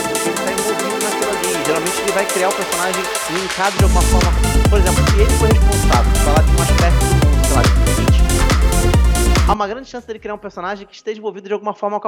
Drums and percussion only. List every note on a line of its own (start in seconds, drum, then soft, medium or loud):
0.04 closed hi-hat soft
0.15 open hi-hat loud
0.36 closed hi-hat medium
0.47 closed hi-hat soft
0.58 open hi-hat loud
0.69 closed hi-hat soft
0.79 closed hi-hat medium
0.90 closed hi-hat soft
1.01 open hi-hat loud
1.11 closed hi-hat soft
1.22 closed hi-hat medium
1.33 closed hi-hat soft
1.44 open hi-hat loud
1.54 closed hi-hat soft
1.65 closed hi-hat medium
1.76 closed hi-hat soft
1.86 open hi-hat loud
1.97 closed hi-hat soft
2.08 closed hi-hat medium
2.19 closed hi-hat soft
2.29 open hi-hat loud
2.40 closed hi-hat soft
2.51 closed hi-hat medium
2.61 closed hi-hat soft
2.72 open hi-hat loud
2.83 closed hi-hat soft
2.94 closed hi-hat medium
3.04 closed hi-hat soft
3.15 open hi-hat loud
3.26 closed hi-hat soft
3.36 snare medium
3.51 snare medium
3.65 snare loud
3.79 kick loud
3.79 closed hi-hat medium
3.79 crash loud
3.90 closed hi-hat soft
4.01 open hi-hat loud
4.11 closed hi-hat soft
4.22 kick loud
4.22 clap loud
4.22 closed hi-hat medium
4.33 closed hi-hat soft
4.44 open hi-hat medium
4.54 closed hi-hat soft
4.65 kick loud
4.65 closed hi-hat medium
4.76 closed hi-hat soft
4.86 open hi-hat loud
4.97 clap soft
5.08 kick loud
5.08 clap loud
5.08 closed hi-hat medium
5.19 closed hi-hat soft
5.29 open hi-hat medium
5.40 closed hi-hat soft
5.51 kick loud
5.51 closed hi-hat medium
5.61 closed hi-hat soft
5.72 open hi-hat loud
5.83 closed hi-hat soft
5.94 kick loud
5.94 clap loud
5.94 closed hi-hat medium
6.04 closed hi-hat soft
6.15 open hi-hat medium
6.26 closed hi-hat soft
6.36 kick loud
6.36 closed hi-hat medium
6.47 closed hi-hat soft
6.58 open hi-hat loud
6.69 closed hi-hat soft
6.79 kick loud
6.79 clap loud
6.79 closed hi-hat medium
6.90 closed hi-hat soft
7.01 open hi-hat loud
7.11 closed hi-hat soft
7.22 kick loud
7.22 closed hi-hat medium
7.33 closed hi-hat soft
7.44 open hi-hat loud
7.54 closed hi-hat soft
7.65 kick loud
7.65 clap loud
7.65 closed hi-hat medium
7.76 closed hi-hat soft
7.87 open hi-hat medium
7.97 closed hi-hat soft
8.08 kick loud
8.08 closed hi-hat medium
8.19 closed hi-hat soft
8.29 open hi-hat loud
8.40 clap soft
8.40 closed hi-hat soft
8.51 kick loud
8.51 clap loud
8.51 closed hi-hat medium
8.62 closed hi-hat soft
8.72 open hi-hat loud
8.83 closed hi-hat soft
8.94 kick loud
8.94 closed hi-hat medium
9.04 closed hi-hat soft
9.15 open hi-hat loud
9.26 closed hi-hat soft
9.36 kick loud
9.36 clap loud
9.36 closed hi-hat medium
9.47 closed hi-hat soft